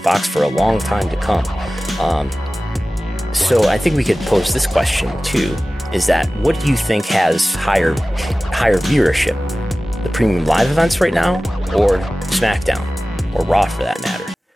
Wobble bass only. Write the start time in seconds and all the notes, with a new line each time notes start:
1.02 F#1
1.23 C#2
3.41 F#2
4.28 F#1
4.49 F#1
4.71 C#2
7.97 F#1
8.19 C#2
11.45 F#1
11.67 C#2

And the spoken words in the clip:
Fox for a long time to come. Um, so I think we could pose this question too: Is that what do you think has higher higher viewership? the premium live events right now or SmackDown or Raw for that matter.